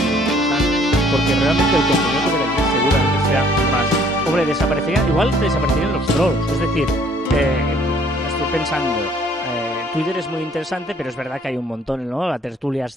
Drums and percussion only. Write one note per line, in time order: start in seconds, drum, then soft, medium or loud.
0.28 closed hi-hat medium
0.60 kick medium
0.60 closed hi-hat medium
0.93 kick loud
0.93 closed hi-hat medium
1.27 closed hi-hat medium
1.59 kick medium
1.59 closed hi-hat medium
1.92 snare loud
1.92 closed hi-hat medium
2.26 snare soft
2.26 closed hi-hat medium
2.58 kick medium
2.58 closed hi-hat soft
2.91 kick loud
2.91 closed hi-hat medium
3.24 closed hi-hat soft
3.57 kick medium
3.57 closed hi-hat medium
3.91 snare loud
3.91 closed hi-hat medium
4.26 closed hi-hat soft
4.60 kick loud
4.60 closed hi-hat soft
4.96 kick loud
4.96 closed hi-hat medium
5.32 closed hi-hat soft
5.69 kick medium
5.69 closed hi-hat medium
6.08 snare loud
6.08 closed hi-hat medium
6.48 closed hi-hat soft
6.88 kick loud
6.88 closed hi-hat medium
7.30 kick loud
7.30 crash medium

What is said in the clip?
muy interesante, porque realmente el contenido que hubiera allí seguramente sea más... Hombre, desaparecerían, igual te desaparecerían los trolls, es decir, eh, estoy pensando, eh, Twitter es muy interesante, pero es verdad que hay un montón, ¿no? Las tertulias